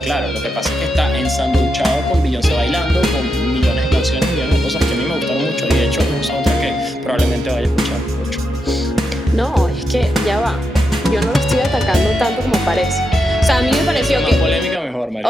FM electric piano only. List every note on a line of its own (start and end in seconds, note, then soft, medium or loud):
0.00 0.87 C#4 medium
0.00 0.87 F4 medium
0.00 0.87 G#4 medium
0.00 0.87 C5 medium
1.54 2.37 C#4 medium
1.54 2.37 F4 medium
1.54 2.38 G#4 medium
1.54 2.38 C5 medium
2.43 3.54 D#4 medium
2.43 3.54 G#4 medium
2.43 3.55 A#4 medium
2.43 3.54 G5 medium
3.91 4.51 D#4 medium
3.91 4.51 G4 medium
3.91 4.50 G#4 medium
3.91 4.50 A#4 medium
4.50 4.79 C#4 medium
4.50 4.79 F4 medium
4.50 4.80 G#4 medium
4.50 4.80 A#4 medium
4.80 5.01 C#4 medium
4.80 5.02 F4 loud
4.80 5.02 G#4 loud
4.80 5.02 A#4 loud
5.70 5.91 C#4 loud
5.70 5.91 F4 loud
5.70 5.91 G#4 loud
5.70 5.92 A#4 loud
5.99 6.20 C#4 medium
5.99 6.21 F4 loud
5.99 6.21 G#4 loud
5.99 6.21 A#4 loud
6.45 6.65 C#4 loud
6.45 6.66 F4 medium
6.45 6.66 G#4 medium
6.45 6.66 A#4 loud
7.18 8.29 C#4 medium
7.18 8.29 F4 medium
7.18 8.30 G#4 medium
7.18 8.30 A#4 medium
8.67 9.50 C#4 medium
8.67 9.50 F4 medium
8.67 9.51 G#4 medium
8.67 9.51 A#4 medium
9.56 10.67 C#4 medium
9.56 10.67 F4 medium
9.56 10.67 G#4 medium
9.56 10.68 B4 loud
11.04 11.88 C#4 medium
11.04 11.88 F4 medium
11.04 11.88 G#4 medium
11.04 11.88 B4 medium
11.04 11.20 B5 medium
11.22 11.34 A5 medium
11.34 11.62 G#5 medium
11.64 11.92 F5 medium
11.93 13.04 A3 medium
11.93 13.05 C#4 medium
11.93 13.05 E4 medium
11.93 13.05 F#4 medium
11.93 13.05 A4 medium
13.71 14.27 A3 medium
13.71 14.27 C#4 medium
13.71 14.27 E4 medium
13.71 14.28 F#4 medium
13.71 14.28 A4 medium
14.31 14.76 B3 medium
14.31 14.76 C#4 medium
14.31 14.76 D4 medium
14.31 14.76 F#4 medium
14.31 14.76 B4 medium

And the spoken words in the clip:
Claro, lo que pasa es que está ensanduchado con Beyoncé bailando, con millones de canciones y millones de cosas que a mí me gustaron mucho. Y de hecho, es un soundtrack que probablemente vaya a escuchar mucho. No, es que ya va. Yo no lo estoy atacando tanto como parece. O sea, a mí me pareció más que. polémica, mejor, María.